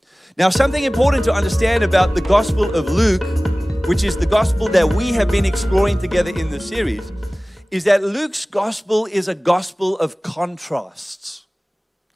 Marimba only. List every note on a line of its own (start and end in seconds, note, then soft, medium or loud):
0.55 0.68 D#4 medium
0.70 0.79 C#4 medium
0.80 0.87 A#4 loud
0.94 1.03 D#4 medium
1.18 1.27 D#4 medium
1.76 1.89 C#4 loud
1.91 1.96 D#4 medium
2.00 2.13 D#4 medium
2.15 2.24 C#4 medium
2.25 2.32 A#4 medium
2.39 2.48 D#4 medium
2.63 2.72 D#4 medium
3.21 3.34 C#4 loud
3.36 3.41 D#4 medium
3.46 3.59 D#4 medium
3.60 3.69 C#4 medium
3.70 3.78 A#4 loud
3.84 3.94 D#4 medium
4.08 4.17 D#4 medium
4.67 4.80 G#3 loud
4.81 4.86 A#3 medium
4.91 5.04 A#3 medium
5.05 5.14 G#3 medium
5.15 5.23 F4 loud
5.29 5.39 A#3 medium
5.54 5.62 A#3 medium
6.11 6.25 G#3 loud
6.26 6.31 A#3 medium
6.36 6.49 A#3 medium
6.50 6.60 G#3 medium
6.60 6.68 F4 loud
6.74 6.84 A#3 medium
6.99 7.07 A#3 medium
7.57 7.70 A#3 medium
7.71 7.77 A#3 loud
7.81 7.94 F4 medium
7.95 8.01 C#4 medium
8.05 8.18 F3 medium
8.20 8.29 F3 loud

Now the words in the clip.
Now, something important to understand about the gospel of Luke which is the gospel that we have been exploring together in the series, is that Luke's gospel is a gospel of contrasts.